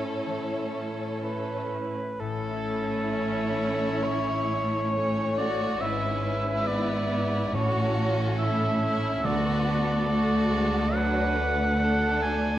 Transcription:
0.00 1.95 A2 soft
0.00 2.19 A2 soft
0.00 0.73 C#4 soft
0.00 1.95 C#4 soft
0.00 1.71 E4 soft
0.00 1.95 E4 soft
0.00 1.21 A4 soft
0.00 1.68 A4 soft
0.00 1.67 C#5 soft
0.26 2.24 E3 soft
0.74 1.70 C#4 soft
1.22 2.81 A4 soft
1.22 2.22 B4 soft
1.72 3.11 C#4 soft
2.19 5.77 A1 soft
2.19 5.86 A2 soft
2.19 5.79 A2 soft
2.19 4.90 C#4 soft
2.19 4.90 E4 soft
2.19 3.08 A4 soft
2.19 4.05 A4 medium
2.51 4.33 E4 soft
2.82 4.63 A4 soft
3.12 3.72 C#4 soft
3.12 4.94 C#5 soft
3.44 3.95 D4 soft
3.73 4.92 C#4 soft
4.03 5.85 E3 soft
4.03 5.37 C#5 medium
4.34 6.09 E4 soft
4.64 5.85 A4 soft
4.93 5.81 A3 soft
4.93 5.51 C#4 soft
4.93 5.38 C#4 soft
4.93 5.81 C#5 soft
5.23 5.73 D4 soft
5.38 5.82 F#4 soft
5.38 5.82 D5 medium
5.53 5.85 C#4 soft
5.80 7.49 G#1 medium
5.80 7.56 G#2 soft
5.80 7.49 G#2 medium
5.80 6.67 C#4 soft
5.80 6.23 E4 soft
5.80 7.54 B4 soft
5.80 6.69 E5 medium
6.10 6.94 E4 soft
6.24 7.50 E4 soft
6.39 7.56 B4 soft
6.66 7.08 B3 medium
6.66 7.23 D4 soft
6.66 7.53 D5 medium
6.96 7.44 E4 soft
7.10 7.52 B3 medium
7.24 7.56 D4 soft
7.51 9.24 A1 soft
7.51 9.24 A2 soft
7.51 8.78 A2 medium
7.51 9.28 A2 medium
7.51 9.20 C#4 soft
7.51 9.23 A4 soft
7.51 8.13 C#5 medium
7.55 8.41 F#4 soft
7.82 9.27 E4 soft
8.12 9.79 A4 soft
8.39 8.95 C#4 soft
8.39 8.82 E4 soft
8.39 9.27 E5 medium
8.68 9.16 D4 soft
8.84 9.24 E4 medium
8.96 9.28 C#4 soft
9.23 12.58 D2 medium
9.23 12.58 D3 medium
9.23 10.47 D3 medium
9.23 10.08 B3 soft
9.23 10.08 F#4 medium
9.23 10.90 A4 medium
9.23 10.96 D5 medium
9.52 11.21 F#4 soft
9.80 11.50 A4 soft
10.08 10.50 A3 medium
10.08 10.63 A3 soft
10.08 10.91 F#4 medium
10.36 10.84 B3 soft
10.50 10.93 G#3 medium
10.64 11.78 A3 soft
10.92 11.35 F#3 medium
10.92 12.58 D4 soft
10.92 11.78 D4 medium
10.92 11.78 B4 medium
10.92 12.22 F#5 medium
11.22 12.58 F#4 soft
11.36 12.58 A3 medium
11.51 12.58 A4 soft
11.79 12.35 A3 soft
11.79 12.58 D4 medium
11.79 12.58 A4 medium
12.08 12.56 B3 soft
12.22 12.58 G#5 medium
12.36 12.58 A3 soft

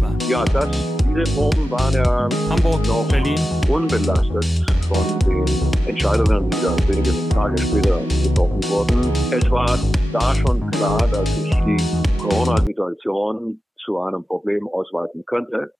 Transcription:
0.00 0.17 E3 medium
0.00 0.17 B3 medium
0.00 0.18 D#4 medium
0.00 0.18 F#4 loud
0.08 0.17 G#1 medium
0.20 0.44 E3 medium
0.20 0.44 B3 medium
0.20 0.44 D#4 medium
0.20 0.44 F#4 medium
0.20 open hi-hat loud
0.35 0.45 C#2 soft
0.46 0.81 C#2 medium
0.46 0.96 E3 medium
0.46 0.97 B3 medium
0.46 0.97 D#4 medium
0.46 0.97 G#4 loud
0.46 kick loud
0.46 snare loud
0.46 closed hi-hat medium
0.61 closed hi-hat soft
0.73 open hi-hat loud
0.98 1.33 G#1 loud
0.98 2.28 D#3 medium
0.98 2.28 G#3 medium
0.98 2.28 C#4 medium
0.98 2.29 F#4 medium
0.98 kick loud
0.98 closed hi-hat medium
1.26 open hi-hat loud
1.40 1.49 G#1 medium
1.52 kick loud
1.52 snare loud
1.52 closed hi-hat medium
1.78 2.12 G#1 medium
1.78 open hi-hat medium
1.93 closed hi-hat medium
2.05 kick loud
2.05 closed hi-hat medium
2.19 2.28 G#2 medium
2.30 3.07 D#3 medium
2.30 3.07 G#3 medium
2.30 3.07 C#4 medium
2.30 3.08 G#4 loud
2.30 snare medium
2.30 open hi-hat medium
2.46 2.55 G#1 soft
2.57 2.92 G#1 medium
2.57 kick medium
2.57 snare loud
2.57 closed hi-hat medium
2.72 closed hi-hat medium
2.84 open hi-hat medium
3.09 3.44 E2 loud
3.09 4.38 E3 medium
3.09 4.38 G#3 medium
3.09 4.39 D#4 medium
3.09 4.39 F#4 loud
3.09 kick loud
3.09 closed hi-hat medium
3.25 closed hi-hat soft
3.37 open hi-hat loud
3.51 3.59 E2 medium
3.63 kick loud
3.63 snare loud
3.63 closed hi-hat medium
3.89 4.23 E2 medium
3.89 open hi-hat loud
4.04 closed hi-hat medium
4.15 kick loud
4.15 closed hi-hat medium
4.30 4.63 E2 medium
4.42 open hi-hat loud
4.56 closed hi-hat soft
4.68 5.02 E2 medium
4.68 kick medium
4.68 snare loud
4.68 closed hi-hat medium
4.83 closed hi-hat medium
4.94 5.17 E3 medium
4.94 5.18 G#3 medium
4.94 5.18 D#4 medium
4.94 5.18 F#4 loud
4.94 open hi-hat loud
5.09 closed hi-hat soft
5.20 5.55 C#2 loud
5.20 6.49 E3 medium
5.20 6.49 B3 medium
5.20 6.50 D#4 medium
5.20 6.50 F#4 medium
5.20 kick loud
5.20 closed hi-hat medium
5.47 open hi-hat loud
5.61 5.70 C#2 medium
5.73 kick loud
5.73 snare loud
5.73 closed hi-hat medium
6.00 6.34 C#2 medium
6.00 open hi-hat loud
6.14 closed hi-hat soft
6.26 kick loud
6.26 closed hi-hat medium
6.40 6.49 G#1 medium
6.51 7.28 E3 medium
6.51 7.28 B3 medium
6.51 7.29 D#4 medium
6.51 7.29 G#4 loud
6.51 snare medium
6.51 open hi-hat loud
6.67 6.76 C#2 soft
6.78 7.13 C#2 medium
6.78 kick loud
6.78 snare loud
6.78 closed hi-hat medium
6.93 closed hi-hat medium
7.05 open hi-hat loud
7.30 7.65 C#2 loud
7.30 8.59 E3 medium
7.30 8.60 B3 medium
7.30 8.60 D#4 medium
7.30 8.60 F#4 loud
7.30 kick loud
7.30 closed hi-hat medium
7.57 open hi-hat loud
7.72 7.80 C#2 medium
7.84 kick loud
7.84 snare loud
7.84 closed hi-hat medium
8.10 8.44 C#2 medium
8.10 open hi-hat loud
8.24 closed hi-hat soft
8.36 kick loud
8.36 closed hi-hat medium
8.51 8.59 G#1 medium
8.62 8.86 E3 medium
8.62 8.86 B3 medium
8.62 8.86 D#4 medium
8.62 8.87 F#4 medium
8.62 open hi-hat loud
8.77 8.87 C#2 soft
8.89 9.23 C#2 medium
8.89 9.39 E3 medium
8.89 9.39 B3 medium
8.89 9.39 D#4 medium
8.89 9.39 G#4 loud
8.89 kick loud
8.89 snare loud
8.89 closed hi-hat medium
9.03 closed hi-hat medium
9.15 open hi-hat loud
9.41 9.76 G#1 loud
9.41 10.70 D#3 medium
9.41 10.70 G#3 medium
9.41 10.70 C#4 medium
9.41 10.71 F#4 medium
9.41 kick loud
9.41 closed hi-hat medium
9.68 open hi-hat loud
9.82 9.91 G#1 medium
9.94 kick loud
9.94 snare loud
9.94 closed hi-hat medium
10.20 10.55 G#1 medium
10.20 open hi-hat loud
10.35 closed hi-hat soft
10.47 kick loud
10.47 closed hi-hat medium
10.61 10.70 G#2 medium
10.72 11.49 D#3 medium
10.72 11.49 G#3 medium
10.72 11.50 C#4 medium
10.72 11.50 G#4 loud
10.72 snare medium
10.72 open hi-hat loud
10.88 10.97 G#1 soft
10.99 11.33 G#1 medium
10.99 kick loud
10.99 snare loud
10.99 closed hi-hat medium
11.14 closed hi-hat medium
11.26 open hi-hat loud
11.51 11.86 E2 medium
11.51 12.67 E3 medium
11.51 12.67 G#3 medium
11.51 12.67 D#4 medium
11.51 12.67 F#4 loud
11.51 kick loud
11.51 closed hi-hat medium
11.78 open hi-hat loud
11.93 12.01 E2 medium
12.04 kick loud
12.04 snare loud
12.04 closed hi-hat medium
12.19 closed hi-hat soft
12.31 12.65 E2 medium
12.31 snare medium
12.31 open hi-hat loud
12.45 closed hi-hat soft
12.57 kick loud
12.57 closed hi-hat medium

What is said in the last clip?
war? Ja, das, diese Proben waren ja Hamburg, noch Berlin. unbelastet von den Entscheidungen, die dann wenige Tage später getroffen wurden. Es war da schon klar, dass sich die Corona-Situation zu einem Problem ausweiten könnte.